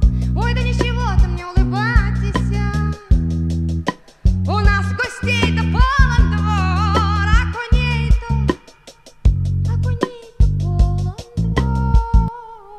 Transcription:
<<
  \new Staff \with { instrumentName = "Fingered electric bass" } { \clef bass \time 4/4 \key b \phrygian \tempo 4 = 78 b,,4.~ b,,16 r16 b,8 b,,8 b,,8 dis,16 r16 | e,4 r8 fis,4 r16 g,16 e,8 r16 d,16 | e,4.~ e,16 r16 d,8 r16 cis,16 r4 | fis,,4 r8 g,,4 r16 a,,16 c,8 r16 a,,16 | }
  \new DrumStaff \with { instrumentName = "Drums" } \drummode { \time 4/4 <hh bd>16 hh16 hh16 hh16 <hh ss>16 hh16 <hh bd>16 hh16 <hh bd>16 hh16 <hh bd>16 hh16 <hh ss>16 hh16 hh16 hh16 | <hh bd>16 hh16 hh16 hh16 <hh ss>16 hh16 <hh bd>16 hh16 <hh bd>16 hh16 hh16 hh16 <hh ss>16 hh16 <hh bd>16 <hh bd>16 | <hh bd>16 hh16 hh16 hh16 <hh ss>16 hh16 <hh bd>16 hh16 <hh bd>16 hh16 <hh bd>16 hh16 <hh ss>16 hh16 hh16 hh16 | <hh bd>16 hh16 hh16 hh16 <hh ss>16 hh16 <hh bd>16 hh16 <hh bd>16 hh16 hh16 hh16 <hh ss>16 hh16 <hh bd>16 <hh bd>16 | }
>>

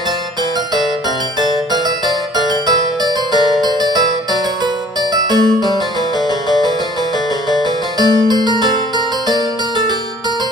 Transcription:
<<
  \new Staff \with { instrumentName = "Harpsichord" } { \time 4/4 \key d \phrygian \tempo 4 = 92 a''8 g''16 f''16 e''8 f''16 g''16 a''8 f''16 e''16 d''8 f''16 g''16 | \key a \phrygian e''8 d''16 c''16 bes'8 c''16 d''16 e''8 d''16 cis''16 b'8 d''16 e''16 | cis''2.~ cis''8 r8 | d''8 c''16 bes'16 a'8 bes'16 c''16 d''8 bes'16 a'16 g'8 bes'16 c''16 | }
  \new Staff \with { instrumentName = "Harpsichord" } { \clef bass \time 4/4 \key d \phrygian f8 e8 d8 c8 d8 e8 f8 d8 | \key a \phrygian e4 d4 e8 fis4. | a8 g16 f16 e16 d16 cis16 d16 e16 f16 e16 d16 cis16 d16 e16 f16 | a4 c'4 bes2 | }
>>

